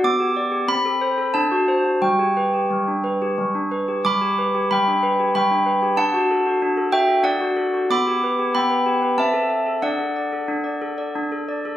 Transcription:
\new Staff \with { instrumentName = "Handbells" } { \time 3/4 \key g \major \tempo 4 = 92 << { d'''4 b''4 a''4 | g''2 r4 | <b'' d'''>4 <g'' b''>4 <g'' b''>4 | <fis'' a''>4. <e'' g''>8 <d'' fis''>4 |
<b'' d'''>4 <g'' b''>4 <e'' a''>4 | <d'' fis''>2 r4 | } \\ { b16 g'16 d''16 g'16 c'16 a'16 c''16 a'16 d'16 fis'16 c''16 fis'16 | g16 g'16 b'16 g'16 g16 d'16 b'16 g'16 g16 d'16 b'16 g'16 | g16 g'16 b'16 g'16 g16 d'16 b'16 g'16 g16 d'16 b'16 g'16 | d'16 fis'16 a'16 fis'16 d'16 a'16 fis'16 a'16 d'16 fis'16 a'16 fis'16 |
b16 g'16 b'16 g'16 b16 b'16 g'16 b'16 c'16 a'16 e''16 a'16 | d'16 a'16 d''16 a'16 d'16 d''16 a'16 d''16 d'16 a'16 d''16 a'16 | } >> }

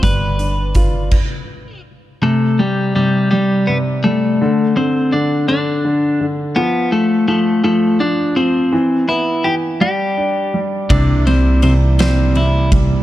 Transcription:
<<
  \new Staff \with { instrumentName = "Clean electric guitar" } { \time 6/8 \key c \major \tempo 4. = 55 b'2~ b'8 r8 | a8 g8 g8 g8 b8 a8~ | a8 c'8 d'8 d'4 r8 | b8 a8 a8 a8 d'8 c'8~ |
c'8 e'8 g'8 g'4 r8 | d'8 c'8 c'8 c'8 e'8 r8 | }
  \new Staff \with { instrumentName = "Tonewheel organ" } { \clef bass \time 6/8 \key c \major r2. | r2. | r2. | r2. |
r2. | <c e g bes e'>2. | }
  \new Staff \with { instrumentName = "Grand piano" } { \clef bass \time 6/8 \key c \major g8 d'8 f'8 r4. | c8 g8 c8 g8 c8 g8 | d8 d8 d8 d8 d8 d8 | f8 f8 f8 f8 f8 f8 |
e8 b8 e8 g8 d'8 g8 | c8 g8 c8 g8 c8 g8 | }
  \new Staff \with { instrumentName = "Upright bass" } { \clef bass \time 6/8 \key c \major g,,4. r4. | r2. | r2. | r2. |
r2. | c,2. | }
  \new DrumStaff \with { instrumentName = "Drums" } \drummode { \time 6/8 <hh bd>8 hh8 <hh bd>8 <cymc bd>4. | r4. r4. | r4. r4. | r4. r4. |
r4. r4. | <bd cymr>8 cymr8 cymr8 <cymr sn>8 cymr8 <bd cymr>8 | }
>>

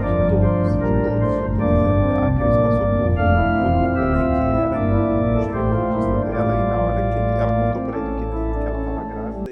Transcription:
<<
  \new Staff \with { instrumentName = "Pipe organ" } { \time 4/4 \key d \phrygian \tempo 4 = 76 << { d''8 c''8 bes'8 c''8 d''4 d''4 | \key d \minor f''4 e''4 d''4 c''4 | d''2 a'4. r8 | } \\ { d'2 d'4 bes4 | d'16 e'8 f'16 g'16 f'8 e'16 d'16 e'8 a'16 g'16 f'16 e'16 d'16 | f'2 r2 | } >> }
  \new Staff \with { instrumentName = "Pipe organ" } { \clef bass \time 4/4 \key d \phrygian << { f4 g8 a8 bes8 c'8 d'8 bes8 | \key d \minor a8 c'4. bes4 a8 bes8 | a16 g16 f16 g16 a8 bes16 c'16 cis'8 e'16 d'16 cis'8 a16 g16 | } \\ { <f,, f,>16 <g,, g,>8 <a,, a,>16 <bes,, bes,>16 <a,, a,>8 <g,, g,>16 <f,, f,>16 <g,, g,>8 <c, c>16 <bes,, bes,>16 <a,, a,>16 <g,, g,>16 <f,, f,>16 | <f,, f,>8 <e,, e,>8 <d,, d,>8 <a,, a,>8 <g,, g,>8 <bes,, bes,>8 <a,, a,>8 <g,, g,>8 | <a,, a,>2 <a,, a,>4. r8 | } >> }
>>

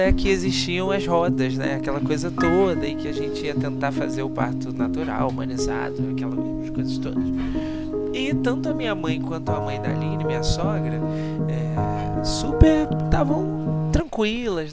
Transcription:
<<
  \new Staff \with { instrumentName = "Upright piano" } { \time 6/8 \key f \minor \tempo 4. = 52 r4 aes'4 r4 | <ees''' aes''' c''''>2. | r4 aes'4 r4 | r2. |
r4 bes'4 r4 | r2. | }
  \new Staff \with { instrumentName = "Upright piano" } { \clef bass \time 6/8 \key f \minor f,8 c4 c8 ees'8 c8 | f,8 ees'8 aes'8 c8 ees'8 c8 | f,8 c4 c8 ees'8 c8 | f,8 ees'8 aes'8 c8 ees'8 c8 |
aes,8 ees4 ees8 ees'8 ees8 | aes,8 ees'8 bes'8 ees8 ees'8 ees8 | }
>>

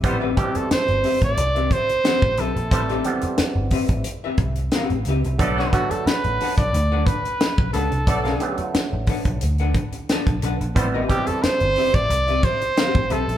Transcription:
<<
  \new Staff \with { instrumentName = "Hollow-body jazz guitar" } { \time 4/4 \key a \dorian \tempo 4 = 90 r16 <c' g' b' e''>16 r4 <c' g' b' e''>16 r8 <c' g' b' e''>16 r8 <c' g' b' fis''>16 r16 <c' g' b' e''>16 r16 | r16 <c' g' b' e''>16 r4 <c' g' b' e''>16 r8 <c' g' b' e''>16 r8 <c' g' b' fis''>16 r16 <c' g' b' e''>16 r16 | r16 <d' a' b' fis''>16 r4 <d' a' b' fis''>16 r8 <d' a' b' fis''>16 r4 <d' a' b' fis''>16 r16 | r16 <d' a' b' fis''>16 r4 <d' a' b' fis''>16 r8 <d' a' b' fis''>16 r8 <d' a' b' a''>16 r16 <d' a' b' fis''>16 r16 |
r16 <c' g' b' e''>16 r4 <c' g' b' e''>16 r8 <c' g' b' e''>16 r8 <c' g' b' fis''>16 r16 <c' g' b' e''>16 r16 | }
  \new Staff \with { instrumentName = "Trumpet" } { \time 4/4 \key a \dorian r8 g'16 a'16 c''8. d''8. c''4 a'8~ | a'4 r2. | r8 fis'16 a'16 b'8. d''8. b'4 a'8~ | a'4 r2. |
r8 g'16 a'16 c''8. d''8. c''4 a'8 | }
  \new Staff \with { instrumentName = "Horn section" } { \time 4/4 \key a \dorian <g e' c''>16 r2. r8. | <g e' c''>16 r2. r8. | <b a' d''>8. r2. r16 | <b a' d''>16 r2. r8. |
<g e' c''>16 r2. r8. | }
  \new Staff \with { instrumentName = "Clav" } { \clef bass \time 4/4 \key a \dorian <c e g b>8 <b, c e g>4. r2 | <c e g a>8 <c e g b>4. r2 | <d fis a b>8 <d fis a b>4. r2 | <d fis a b>8 <d fis a b>4. r2 |
<c e g b>8 <b, c e g>4. r2 | }
  \new Staff \with { instrumentName = "Picked electric bass" } { \clef bass \time 4/4 \key a \dorian a,,8 r8. g,,16 r16 a,,16 c,8 r8. a,,16 b,,16 bes,,16 | a,,8 r8. g,,16 r16 a,,16 r8 c,8 r16 a,,16 cis,16 c,16 | b,,8 r8. a,,16 r16 b,,16 d,8 r8. b,,16 cis,16 c,16 | b,,8 r8. a,,16 r16 b,,16 d,8 r8. b,,16 b,,16 bes,,16 |
a,,8 r8. g,,16 r16 a,,16 c,8 r8. a,,16 b,,16 bes,,16 | }
  \new DrumStaff \with { instrumentName = "Drums" } \drummode { \time 4/4 <hh bd>8 <hh bd>16 hh16 <hh sn>16 hh16 hho16 <hh bd>16 hh16 hh16 <hh bd>16 hh16 <hh sn>16 bd16 hh16 hh16 | <hh bd>16 hh16 hh16 hh16 <hh sn>8 <hho bd>16 <hh bd>16 hh8 <hh bd>16 hh16 <hh sn>16 hh16 hh16 hh16 | <hh bd>16 sn16 <hh bd>16 hh16 <hh sn>16 hh16 hho16 <hh bd>16 hh8 <hh bd>16 hh16 <hh sn>16 bd16 hh16 hh16 | <hh bd>16 <hh sn>16 hh16 hh16 <hh sn>8 <hho bd>16 <hh bd>16 hh16 hh16 <hh bd>16 hh16 <hh sn>16 <hh bd>16 hh16 hh16 |
<hh bd>8 <hh bd>16 hh16 <hh sn>16 hh16 hho16 <hh bd>16 hh16 hh16 <hh bd>16 hh16 <hh sn>16 bd16 hh16 hh16 | }
>>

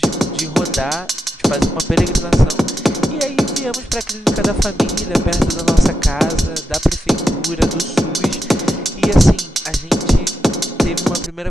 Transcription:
\new DrumStaff \with { instrumentName = "Drums" } \drummode { \time 4/4 \tempo 4 = 170 <hh bd>16 hh16 <hh bd>8 hh8 <hh bd>16 hh16 hh8 hh8 hh16 hh16 hh8 | <hh bd>16 hh16 <hh bd>8 hh8 <hh bd>16 hh16 hh8 <hh bd>8 hh16 <hh bd>16 hh16 hh16 | <hh bd>16 hh16 <hh bd>8 hh8 <hh bd>16 hh16 hh8 hh8 hh16 hh16 hh8 | <hh bd>16 hh16 <hh bd>8 hh8 <hh bd>16 hh16 hh8 <hh bd>8 hh16 <hh bd>16 hh16 hh16 |
<hh bd>16 hh16 <hh bd>8 hh8 <hh bd>16 hh16 hh8 hh8 hh16 hh16 hh8 | <hh bd>16 hh16 <hh bd>8 hh8 <hh bd>16 hh16 hh8 <hh bd>8 hh16 <hh bd>16 hh16 hh16 | <hh bd>16 hh16 <hh bd>8 hh8 <hh bd>16 hh16 hh8 hh8 hh16 hh16 hh8 | <hh bd>16 hh16 <hh bd>8 hh8 <hh bd>16 hh16 hh8 <hh bd>8 hh16 <hh bd>16 hh8 | }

